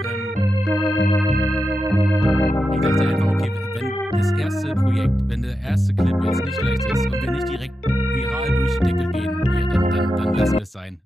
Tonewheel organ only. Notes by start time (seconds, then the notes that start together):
0.04 A#4
0.36 C5
0.67 D#4 C5
2.22 D#3 G3 C4
2.83 A4 A#4
3.16 D#3 G3 C4
3.81 G4
4.13 F4
4.44 D#4
4.76 C4
5.99 F3 G#3 C4
6.27 A4 A#4
6.47 C5
6.58 A4
6.62 A#4
6.80 C5
6.90 A4
6.94 A#4
7.13 C5
7.27 F4
7.83 A4
7.89 A#4
8.82 F4
9.14 D#4
9.46 F4
9.74 F3 G#3 C4
10.34 B4
10.38 D#4 C5